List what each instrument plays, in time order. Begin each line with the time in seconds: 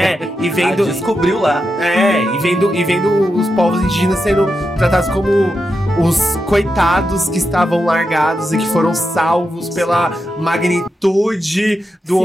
0.05 nylon-string guitar C3, melodica G4
0.20 nylon-string guitar C4 D4 E4, melodica A4
0.37 nylon-string guitar C4 D4 E4, melodica G4
0.52 nylon-string guitar G3, melodica A4
0.68 nylon-string guitar C4 D4 E4
0.85 nylon-string guitar C4 D4 E4, melodica G4
1.00 nylon-string guitar F3, melodica A4
1.15 nylon-string guitar F4 G4 A4, melodica B4
1.30 nylon-string guitar F4 G4 A4, melodica A4
1.46 nylon-string guitar C3, melodica A4
1.62 nylon-string guitar F4 G4 A4
1.78 nylon-string guitar F4 G4 A4
1.94 nylon-string guitar A3, melodica C#5
2.10 nylon-string guitar E4 A4 C#5
2.23 nylon-string guitar E4 A4 C#5, melodica B4
2.40 nylon-string guitar E3, melodica C#5
2.57 nylon-string guitar E4 A4 C#5
2.72 nylon-string guitar E4 A4 C#5, melodica A4
2.87 nylon-string guitar D3, melodica A4
3.05 nylon-string guitar D4 F#4 A4
3.19 nylon-string guitar D4 F#4 A4, melodica G4
3.34 nylon-string guitar A3, melodica A4
3.50 nylon-string guitar D4 F#4 A4
3.67 nylon-string guitar D4 F#4 A4, melodica F#4
3.82 upright bass G2, nylon-string guitar G3, melodica B4
3.98 nylon-string guitar F4 G4 B4
4.11 upright bass G2, nylon-string guitar F4 G4 B4, melodica D5
4.28 upright bass D2, nylon-string guitar D3, melodica E5
4.46 nylon-string guitar F4 G4 B4, melodica D5
4.60 upright bass D2, nylon-string guitar F4 G4 B4
4.76 upright bass C2, nylon-string guitar C3, melodica E5
4.90 nylon-string guitar C4 D4 G4
5.06 upright bass C2, nylon-string guitar C4 D4 G4, melodica D5
5.22 upright bass G2, nylon-string guitar G3, melodica C5
5.39 nylon-string guitar C4 D4 G4
5.54 upright bass G2, nylon-string guitar C4 D4 G4, melodica F4
5.70 upright bass G1, nylon-string guitar G3, melodica G4
5.86 nylon-string guitar E4 G4 B4, melodica A4
6.01 upright bass G1, nylon-string guitar E4 G4 B4, melodica G4
6.16 upright bass D2, nylon-string guitar D3, melodica A4
6.34 nylon-string guitar E4 G4 B4, melodica G4
6.48 upright bass D2, nylon-string guitar E4 G4 B4
6.64 upright bass C2, nylon-string guitar C3, melodica E4
6.80 nylon-string guitar B3 C4 E4
6.95 upright bass C2, nylon-string guitar B3 C4 E4
7.11 upright bass E2, nylon-string guitar E3
7.27 nylon-string guitar D4 E4 G#4
7.40 upright bass B1, nylon-string guitar D4 E4 G#4
7.56 nylon-string guitar A3, melodica C5
7.73 nylon-string guitar E4 A4 C5
7.88 nylon-string guitar E4 A4 C5, melodica B4
8.05 nylon-string guitar E3, melodica A4
8.21 nylon-string guitar E4 A4 C5
8.37 nylon-string guitar E4 A4 C5, melodica G#4
8.51 nylon-string guitar A3, melodica A4
8.66 nylon-string guitar E4 A4 C5
8.83 nylon-string guitar E4 A4 C5, melodica F4
8.96 nylon-string guitar E3, melodica E4
9.14 nylon-string guitar E4 A4 C5
9.28 nylon-string guitar E4 A4 C5
9.44 nylon-string guitar E3
9.60 nylon-string guitar E4 G#4 B4
9.75 nylon-string guitar E4 G#4 B4
9.92 nylon-string guitar B2, melodica B4
10.08 nylon-string guitar E4 G#4 B4, melodica G#4
10.23 nylon-string guitar E4 G#4 B4, melodica E4
10.39 nylon-string guitar E3, melodica E4
10.55 nylon-string guitar E4 G#4 B4
10.69 nylon-string guitar E4 G#4 B4
10.75 melodica G#4